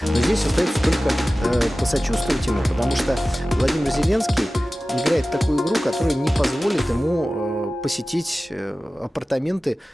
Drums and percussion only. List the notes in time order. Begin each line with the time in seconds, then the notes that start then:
0.06 closed hi-hat, ride, tambourine
0.15 tambourine
0.24 snare, closed hi-hat, ride
0.32 cross-stick
0.41 snare, closed hi-hat, open hi-hat, ride, tambourine
0.45 snare, closed hi-hat
0.49 kick, snare, closed hi-hat
0.54 snare, closed hi-hat
0.58 snare, closed hi-hat, ride, tambourine
0.67 snare
0.75 kick, snare, closed hi-hat, ride, tambourine
0.84 kick, snare, tambourine
0.93 snare, closed hi-hat, ride, tambourine
1.10 snare, closed hi-hat, ride, tambourine
1.18 snare, closed hi-hat
1.27 kick, closed hi-hat, tambourine
1.36 snare
1.44 closed hi-hat, tambourine
1.53 kick, tambourine
1.62 snare, closed hi-hat, tambourine
1.70 cross-stick
1.79 kick, closed hi-hat, tambourine
1.96 closed hi-hat, tambourine
2.05 closed hi-hat
2.13 snare, closed hi-hat, tambourine
2.22 snare, tambourine
2.30 snare, closed hi-hat, tambourine
2.39 kick, snare
2.48 closed hi-hat, tambourine
2.56 cross-stick, snare
2.65 kick, closed hi-hat, tambourine
2.82 closed hi-hat, tambourine
2.91 tambourine
2.99 snare, closed hi-hat, tambourine
3.08 cross-stick
3.17 snare, closed hi-hat, open hi-hat, tambourine
3.25 kick
3.34 cross-stick, closed hi-hat, tambourine
3.51 kick, snare, closed hi-hat, tambourine
3.60 kick, snare, tambourine
3.68 snare, closed hi-hat, tambourine
3.86 closed hi-hat, tambourine
3.94 cross-stick, snare
4.03 kick, closed hi-hat, tambourine
4.12 snare
4.20 closed hi-hat, tambourine
4.29 kick, tambourine
4.37 snare, closed hi-hat, tambourine
4.46 cross-stick
4.55 kick, closed hi-hat, tambourine
4.72 closed hi-hat, tambourine
4.81 closed hi-hat
4.89 snare, closed hi-hat, tambourine
4.98 snare, tambourine
5.06 snare, closed hi-hat, tambourine
5.15 kick, snare
5.24 closed hi-hat, tambourine
5.32 cross-stick, snare
5.41 kick, closed hi-hat, tambourine
5.58 closed hi-hat, tambourine
5.67 tambourine
5.75 snare, closed hi-hat, tambourine
5.84 cross-stick
5.93 snare, closed hi-hat, open hi-hat, tambourine
6.01 kick
6.10 cross-stick, closed hi-hat, tambourine
6.27 kick, snare, closed hi-hat, tambourine
6.36 kick, tambourine
6.44 snare, closed hi-hat, tambourine
6.53 snare, closed hi-hat
6.62 snare, closed hi-hat, tambourine
6.70 cross-stick, snare, closed hi-hat
6.79 snare, floor tom, open hi-hat